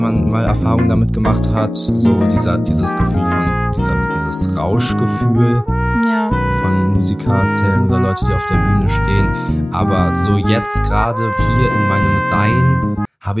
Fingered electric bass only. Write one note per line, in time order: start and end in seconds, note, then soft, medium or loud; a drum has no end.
0.15 0.27 D#2 medium
0.30 muted fingered electric bass stroke soft
0.47 0.59 A#1 medium
0.62 0.95 F2 loud
0.94 1.19 A#1 medium
1.25 1.51 A#1 medium
1.88 2.14 A#2 medium
2.36 2.62 A#2 medium
2.68 2.80 D#2 medium
2.82 muted fingered electric bass stroke soft
3.00 3.12 A#1 medium
3.14 3.48 F2 medium
3.47 3.72 A#1 medium
3.77 4.03 B1 medium
4.41 4.55 F#2 medium
4.73 4.87 B2 medium
4.90 5.15 G#2 medium
5.21 5.33 B2 medium
5.36 5.50 B2 medium
5.53 muted fingered electric bass stroke soft
5.68 5.94 B1 medium
6.31 6.57 B1 medium
6.95 7.09 F#2 medium
7.26 7.40 B2 medium
7.43 7.69 G#2 medium
7.75 7.87 B2 medium
7.89 8.03 B2 medium
8.07 muted fingered electric bass stroke soft
8.22 8.35 B1 medium
8.53 9.30 G#1 medium
9.49 9.62 D#2 medium
9.81 9.94 G#2 medium
9.98 10.23 F2 medium
10.30 10.41 G#2 medium
10.44 10.58 G#2 medium
10.61 muted fingered electric bass stroke soft
10.75 11.01 G#1 medium
11.39 11.64 G#1 medium
12.02 12.16 D#2 medium
12.34 12.48 G#2 medium
12.51 12.77 F2 medium
12.83 12.95 G#2 medium
12.97 13.05 G#2 medium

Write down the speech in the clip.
man mal Erfahrungen damit gemacht hat. So mhm. dieser, dieses Gefühl von, dieser, dieses Rauschgefühl ja. von Musiker erzählen oder Leute, die auf der Bühne stehen. Aber so jetzt gerade hier in meinem Sein habe